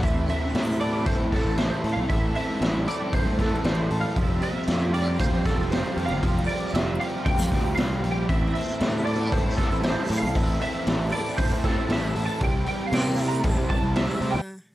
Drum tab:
HH |oooooooo|oooooooo|oooooooo|oooooooo|
SD |--o--oo-|--o--oo-|--o--oo-|--o--oo-|
BD |o---oo--|o---oo--|o---oo--|o---oo--|

HH |oooooooo|oooooooo|oooooooo|
SD |--o--oo-|--o--oo-|--o---o-|
BD |o---oo--|o---oo--|o---oo--|